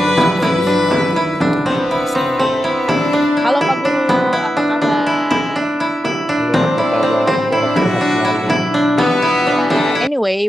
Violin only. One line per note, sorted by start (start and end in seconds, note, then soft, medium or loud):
0.00 0.38 B4 loud
0.43 1.37 B4 loud
1.67 2.42 B3 medium
2.40 2.66 A3 medium
2.65 2.90 B3 medium
2.88 3.61 D4 medium
6.55 7.29 D4 medium
7.27 7.52 C4 medium
7.53 7.78 D4 medium
7.77 8.49 F#4 loud
8.97 9.66 B3 loud
9.71 10.07 A3 medium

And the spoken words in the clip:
mencapai 57%. Halo Pak Guru, apa kabar? Halo, apa kabar? Sehat-sehat selalu. Alhamdulillah. Anyway,